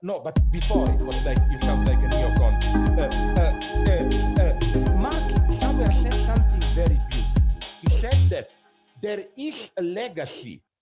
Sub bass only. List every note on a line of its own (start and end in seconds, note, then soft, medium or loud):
0.36 1.04 F1 medium
1.11 1.54 F1 medium
1.61 2.91 G#1 medium
3.11 3.54 F1 medium
3.74 4.29 G#1 medium
4.36 5.04 F1 loud
5.11 5.54 F1 medium
5.61 6.91 G#1 medium
7.11 7.54 F1 medium
8.11 8.27 F2 loud